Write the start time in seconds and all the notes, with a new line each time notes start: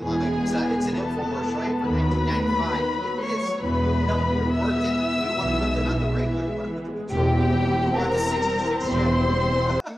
0.04 E1 E2 E3 B3 G#4 G#5
0.27 G#3
0.51 E3
0.74 G#3
0.96 E3 A4 A5
1.21 G#3
1.44 E3
1.64 G#3
1.85 D#2 D#3 B4 B5
2.09 F#3
2.32 A3
2.54 F#3
2.75 D#3
2.99 F#3
3.19 A3 C#5 C#6
3.43 F#3
3.61 E1 E2 E3 B3 B4 B5
3.84 G#3
4.09 E3
4.33 G#3
4.53 E3 E5 E6
4.77 G#3
4.96 E3
5.19 G#3
5.39 B1 B2 E3
5.62 G#3
5.83 E3
6.04 G#3
6.26 E3
6.48 G#3
6.69 E3
6.90 G#3
7.12 E1 E2 C3 C4 G4 G5
7.35 E3
7.54 G3
7.75 E3
7.96 C3 A#4 A#5
8.17 E3
8.39 G3
8.62 E3
8.82 E1 E2 C3 C5 C6
9.06 E3
9.27 G3
9.51 E3
9.72 C3